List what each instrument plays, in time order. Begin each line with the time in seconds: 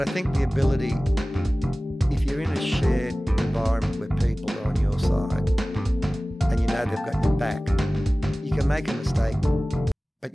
Already playing: fm electric piano D#3 A3 D4 G4
0.07 snare, closed hi-hat
0.25 slap bass F1
0.35 slap bass F1, kick, closed hi-hat
0.51 slap bass G1, closed hi-hat
0.62 slap bass F1, fm electric piano D#3 A3 D4 G4, kick, closed hi-hat
0.90 slap bass F1, closed hi-hat
1.06 kick, closed hi-hat
1.17 muted slap bass stroke, snare, closed hi-hat
1.34 slap bass F2, snare
1.45 kick, closed hi-hat
1.62 slap bass F1, closed hi-hat
1.73 closed hi-hat
1.90 muted slap bass stroke
2.01 slap bass F1, kick, closed hi-hat
2.17 kick, closed hi-hat
2.28 snare, closed hi-hat
2.45 slap bass F2, snare
2.55 fm electric piano D#3 A3 D4 G4, snare, closed hi-hat
2.72 slap bass F1, snare, closed hi-hat
2.82 slap bass G1, fm electric piano F3 A3 C4 A4, kick, closed hi-hat
2.89 fm electric piano A#3
3.10 muted slap bass stroke, closed hi-hat
3.27 slap bass G2, kick, closed hi-hat
3.38 slap bass G1, snare, closed hi-hat
3.54 snare
3.65 kick, closed hi-hat
3.82 slap bass G1, snare, closed hi-hat
3.93 muted slap bass stroke, closed hi-hat
4.10 slap bass G1
4.20 kick, closed hi-hat
4.37 closed hi-hat
4.48 snare, closed hi-hat
4.65 slap bass F1
4.76 slap bass G1, kick, closed hi-hat
4.92 slap bass F1, closed hi-hat
5.02 slap bass G1, fm electric piano F3 A#3 C4 A4, kick, closed hi-hat
5.30 slap bass G1, closed hi-hat
5.47 kick, closed hi-hat
5.58 muted slap bass stroke, snare, closed hi-hat
5.75 slap bass G2, snare
5.85 kick, closed hi-hat
6.02 slap bass G1, snare, closed hi-hat
6.14 closed hi-hat
6.30 muted slap bass stroke
6.41 slap bass G1, fm electric piano F5, kick, closed hi-hat
6.57 kick, closed hi-hat
6.68 fm electric piano G5, snare, closed hi-hat
6.85 slap bass G2
6.96 fm electric piano A5, closed hi-hat
7.13 slap bass G1, closed hi-hat
7.23 slap bass F1, fm electric piano D#3 A3 D4 G4, kick, closed hi-hat
7.51 muted slap bass stroke, closed hi-hat
7.67 slap bass F2, kick, closed hi-hat
7.78 slap bass G1, snare, closed hi-hat
7.95 snare
8.06 kick, closed hi-hat
8.22 slap bass G1, snare, closed hi-hat
8.33 muted slap bass stroke, closed hi-hat
8.51 slap bass G1
8.61 kick, closed hi-hat
8.77 closed hi-hat
8.88 snare, closed hi-hat
9.06 slap bass F1
9.16 slap bass F1, kick, closed hi-hat
9.32 slap bass G1, closed hi-hat
9.42 slap bass F1, fm electric piano D#3 A3 D4 A4, kick, closed hi-hat
9.70 slap bass F1, closed hi-hat
9.87 kick, closed hi-hat